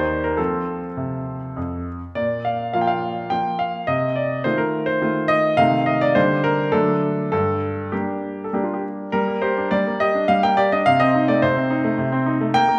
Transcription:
0.00 0.37 D#2 soft
0.00 0.35 A#3 soft
0.00 0.35 D#4 soft
0.00 0.35 G4 soft
0.00 0.24 C5 medium
0.24 0.39 A#4 medium
0.37 0.80 F3 soft
0.37 0.86 C4 soft
0.37 0.86 F4 soft
0.37 1.86 A4 medium
0.97 1.39 C3 soft
1.56 1.98 F2 soft
2.15 2.72 A#2 soft
2.15 2.45 D5 medium
2.45 2.72 F5 medium
2.73 3.27 F3 soft
2.73 3.27 A#3 soft
2.73 3.27 F4 soft
2.73 2.81 F5 medium
2.81 2.88 G5 medium
2.87 3.31 F5 medium
3.30 3.84 F3 soft
3.30 3.84 A#3 soft
3.30 3.84 F4 soft
3.30 3.59 G5 medium
3.59 3.88 F5 medium
3.87 4.43 C3 soft
3.87 4.16 D#5 medium
4.16 4.45 D5 medium
4.44 4.98 D#3 soft
4.44 4.98 A3 soft
4.44 4.98 F4 soft
4.44 4.59 C5 medium
4.58 4.87 A#4 medium
4.86 5.29 C5 medium
5.01 5.54 D#3 soft
5.01 5.54 A3 soft
5.01 5.54 F4 soft
5.28 5.57 D#5 medium
5.57 6.13 C3 medium
5.57 6.11 D#3 soft
5.57 6.11 A3 soft
5.57 6.12 D#4 soft
5.57 5.86 F5 medium
5.86 6.01 D#5 medium
6.01 6.15 D5 medium
6.15 6.71 D3 medium
6.15 6.69 G3 soft
6.15 6.69 D4 soft
6.15 6.44 C5 medium
6.44 6.73 A#4 medium
6.72 7.30 D3 medium
6.72 7.28 F#3 soft
6.72 7.28 A3 soft
6.72 7.29 D4 soft
6.72 7.30 A4 medium
7.32 7.91 G2 soft
7.32 7.92 A4 medium
7.92 8.48 G3 soft
7.92 8.49 A#3 soft
7.92 8.49 D4 soft
7.92 8.44 G4 soft
8.44 8.54 A4 soft
8.53 9.09 G3 soft
8.53 9.09 A#3 soft
8.53 9.10 D4 soft
8.53 8.63 G4 soft
8.64 8.73 F4 soft
8.74 8.83 G4 soft
9.12 9.70 G3 medium
9.12 9.42 A#4 medium
9.28 9.51 A#3 soft
9.42 9.66 G4 soft
9.42 9.71 C5 medium
9.57 9.81 D4 soft
9.71 10.27 G3 soft
9.71 10.00 D5 medium
9.87 10.10 A#3 soft
10.00 10.24 G4 soft
10.00 10.29 D#5 medium
10.15 10.38 D4 soft
10.28 10.84 G3 soft
10.28 10.43 F5 medium
10.43 10.66 A#3 soft
10.43 10.58 G5 medium
10.57 10.80 G4 soft
10.57 10.71 D5 medium
10.72 10.86 D4 soft
10.72 10.86 D#5 medium
10.86 11.41 C3 medium
10.86 11.00 F5 medium
11.00 11.23 C4 soft
11.00 11.28 D#5 medium
11.15 11.37 D#4 soft
11.28 11.51 A3 soft
11.28 11.42 D5 medium
11.42 11.97 C3 medium
11.42 12.27 C5 medium
11.57 11.79 C4 soft
11.70 11.93 D#4 medium
11.84 12.07 A3 soft
11.98 12.53 C3 medium
12.12 12.35 C4 medium
12.26 12.49 D#4 medium
12.41 12.55 A3 medium
12.54 12.67 A#3 medium
12.54 12.79 G5 loud
12.68 12.79 A#3 medium

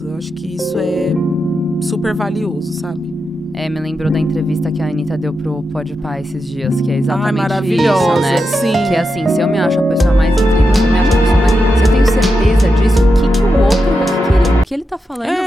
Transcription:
0.00 1.05 D#3 medium
0.00 1.06 F#3 medium
0.00 1.08 A3 medium
0.00 0.97 C4 medium
0.00 0.96 F4 medium
0.59 0.74 F#4 soft
0.59 0.74 C5 medium
0.75 0.95 D#4 medium
0.75 0.95 A4 medium
0.96 1.31 C4 medium
0.96 1.15 F4 medium
1.07 4.02 D#3 medium
1.07 4.03 F#3 medium
1.12 4.04 A#3 medium
1.12 4.05 C#4 medium
1.16 4.06 F4 medium
4.04 6.61 D#3 medium
4.04 6.62 G#3 medium
4.08 6.63 C4 medium
4.08 6.64 C#4 medium
4.12 6.65 F4 medium
6.63 9.20 C#3 medium
6.63 9.21 G#3 medium
6.67 9.22 A#3 medium
6.67 9.24 C4 medium
6.72 9.25 F4 medium
7.78 7.99 A#4 medium
8.00 8.15 G#4 medium
8.16 8.37 A#4 medium
8.37 8.53 C5 medium
8.53 8.73 C#5 medium
8.74 9.24 F5 medium
9.25 10.00 E3 medium
9.25 10.00 G#3 medium
9.25 10.01 A#3 medium
9.25 9.64 C#4 medium
9.25 9.62 D#4 medium
9.25 9.64 D#5 loud
9.29 10.02 F#4 medium
9.63 9.99 C#4 medium
9.63 10.01 C#5 medium
10.00 10.57 F1 loud
10.00 10.52 F#3 medium
10.00 10.38 A3 medium
10.00 10.18 C4 medium
10.00 12.94 D#4 medium
10.00 10.53 D#4 medium
10.00 12.94 F4 medium
10.00 12.94 F#4 medium
10.00 10.17 C5 loud
10.00 12.94 A5 medium
10.00 kick loud
10.00 closed hi-hat medium
10.37 11.08 A3 medium
10.37 11.11 A4 loud
10.37 closed hi-hat medium
10.59 11.09 F1 loud
10.59 kick medium
10.74 snare loud
10.74 closed hi-hat medium
11.11 11.32 F1 loud
11.11 11.45 F#3 medium
11.11 11.41 A#3 medium
11.11 11.45 D#4 medium
11.11 11.45 A4 soft
11.11 11.40 A#4 loud
11.11 closed hi-hat medium
11.33 11.72 F1 loud
11.33 kick medium
11.42 11.48 G#4 medium
11.48 11.84 A3 medium
11.48 11.84 A4 medium
11.48 closed hi-hat medium
11.71 11.85 C2 loud
11.85 12.24 F1 loud
11.85 12.93 A3 medium
11.85 13.00 A4 loud
11.85 kick loud
11.85 closed hi-hat medium
12.08 cross-stick loud
12.22 12.43 D#1 medium
12.22 snare loud
12.22 closed hi-hat medium
12.44 12.95 A1 loud
12.44 kick loud
12.60 closed hi-hat medium
12.96 13.53 D#1 loud
12.96 14.63 C#3 medium
12.96 14.63 D#3 medium
12.96 14.04 F#3 medium
12.96 14.63 F#3 medium
12.96 13.52 A#3 medium
12.96 13.55 C#4 medium
12.96 14.63 F4 medium
12.96 14.04 F4 medium
12.96 13.57 A#4 medium
12.96 kick loud
12.96 closed hi-hat medium
13.34 closed hi-hat medium
13.54 13.91 D#1 loud
13.54 14.44 C#4 medium
13.54 14.62 C#5 loud
13.54 kick medium
13.70 snare loud
13.70 closed hi-hat medium
14.07 closed hi-hat medium
14.29 14.63 A#1 loud
14.29 kick medium
14.45 14.63 F#3 medium
14.45 14.63 C#4 soft
14.45 14.63 F4 medium
14.45 closed hi-hat medium

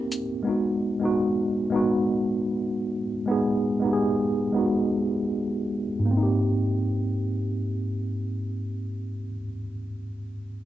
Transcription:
0.00 0.47 A#3 loud
0.00 0.47 C4 medium
0.00 0.47 D#4 medium
0.00 0.18 G4 medium
0.00 0.48 A#4 medium
0.12 closed hi-hat soft
0.12 shaker soft
0.43 0.95 G#3 medium
0.43 0.96 B3 medium
0.47 0.97 D#4 medium
0.47 0.98 F#4 medium
0.99 1.64 G#3 medium
0.99 1.65 B3 medium
0.99 1.66 D#4 medium
1.05 1.67 F#4 medium
1.70 2.99 G#3 medium
1.70 3.00 B3 medium
1.70 3.01 D#4 medium
1.76 3.02 F#4 medium
3.26 3.77 G#3 medium
3.26 3.78 B3 medium
3.26 3.79 D#4 medium
3.31 3.80 G#4 medium
3.80 4.46 G#3 medium
3.80 4.47 B3 medium
3.84 4.48 D#4 medium
3.84 3.91 G4 medium
3.93 4.52 G#4 medium
4.52 5.81 G#3 medium
4.52 5.82 B3 medium
4.56 5.83 D#4 medium
4.56 5.84 F#4 medium
5.99 9.17 G#2 medium
6.05 9.23 A#3 medium
6.11 9.29 C4 medium
6.17 9.35 D#4 medium
6.23 9.40 G4 medium

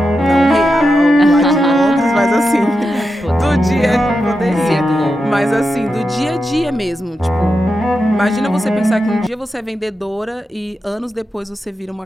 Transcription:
0.00 0.16 E2 soft
0.00 0.20 G#3 medium
0.20 0.50 C#4 medium
0.51 0.81 E4 medium
0.81 1.42 D4 medium
1.43 1.49 C#4 medium
1.50 1.56 D#4 soft
1.56 2.03 C#4 medium
2.01 2.61 A#3 medium
2.63 2.95 G#3 medium
3.27 3.44 E2 medium
3.45 3.76 F#3 medium
3.78 3.92 G#3 medium
3.94 4.08 B3 medium
4.09 4.24 A#3 medium
4.23 4.38 G#3 medium
4.39 4.54 F#3 soft
4.54 4.70 E3 medium
4.70 5.03 D#3 soft
5.03 5.18 C#3 soft
5.20 5.86 C#3 soft
5.87 6.54 B2 soft
7.20 7.36 E2 medium
7.35 7.67 F#3 soft
7.67 7.83 G#3 medium
7.82 7.99 B3 medium
7.99 8.14 A3 medium
8.14 8.46 G#3 medium
8.47 8.63 F#3 medium
8.63 8.78 G#3 soft
8.78 9.09 A3 medium
9.08 9.24 G#3 medium
9.23 9.27 F#3 soft

